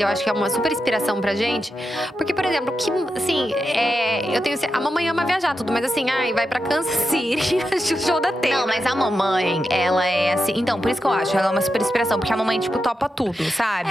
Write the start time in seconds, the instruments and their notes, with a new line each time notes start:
Already playing: accordion F#2
0.05 accordion A#3 C#4 F#4, flugelhorn C#5
0.28 accordion C#3, flugelhorn B4
0.51 accordion A#3 C#4 F#4, flugelhorn A#4
0.74 accordion B2, flugelhorn B4
0.99 accordion B3 D4 F#4
1.23 accordion F#2
1.45 accordion B3 D4 F#4
1.68 accordion B2
1.92 accordion B3 D#4 F#4
2.14 accordion F#2, flugelhorn G#4
2.39 accordion B3 D#4 F#4, flugelhorn A#4
2.58 flugelhorn B4
2.63 accordion B2
2.84 accordion B3 D#4 F#4, flugelhorn G#4
3.05 accordion F#2, flugelhorn F#4
3.33 accordion B3 D#4 F#4
3.51 flugelhorn C#5
3.56 accordion C#3
3.76 accordion G#3 C#4, flugelhorn B4
3.81 accordion F4
3.97 flugelhorn B4
4.04 accordion G#2
4.24 accordion G#3 C#4, flugelhorn F#4
4.28 accordion F4
4.43 flugelhorn G#4
4.49 accordion C#3
4.72 accordion G#3 C#4 F4
4.95 accordion G#2
5.18 accordion G#3 C#4 F4
5.42 accordion F#2
5.65 accordion A#3 C#4 F#4
5.87 accordion C#3, flugelhorn A#4
6.13 accordion A#3 C#4 F#4, flugelhorn B4
6.34 flugelhorn C#5
6.38 accordion F#2
6.58 accordion A#3, flugelhorn A#4
6.62 accordion C#4 F#4
6.82 accordion C#3, flugelhorn A#4
7.08 accordion A#3 C#4 F#4
7.32 accordion B2
7.56 accordion B3 D#4 F#4
7.78 accordion F#2, flugelhorn G#4
8.02 accordion B3 D#4 F#4, flugelhorn A#4
8.25 accordion B2, flugelhorn B4
8.49 accordion B3 D#4 F#4
8.71 accordion F#2
8.94 accordion B3 D#4 F#4, flugelhorn G#4
9.18 accordion B2, flugelhorn F#4
9.42 accordion B3 D4 F#4, flugelhorn A#4
9.64 accordion F#2, flugelhorn B4
9.86 accordion B3 D4 F#4, flugelhorn C#5
10.11 accordion G2, flugelhorn D5
10.33 accordion B3 D4 G4
10.56 accordion G2
10.80 accordion B3 D4 G4, flugelhorn F#4
11.03 accordion E3, flugelhorn G4
11.28 accordion B3 E4 G4, flugelhorn D5
11.49 accordion B2, flugelhorn C#5
11.75 accordion B3 E4 G4, flugelhorn B4
11.97 accordion F#2, flugelhorn A#4
12.21 accordion A#3 C#4 F#4, flugelhorn F#4
12.44 accordion C#3, flugelhorn F#4
12.68 accordion A#3 C#4 F#4, flugelhorn A#4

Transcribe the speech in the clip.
Eu acho que é uma super inspiração pra gente. Porque, por exemplo, que, assim, é, eu tenho. A mamãe ama viajar tudo, mas assim, ai, vai pra Kansas City assistir o show da Taylor. Não, mas a mamãe, ela é assim. Então, por isso que eu acho, ela é uma super inspiração, porque a mamãe, tipo, topa tudo, sabe?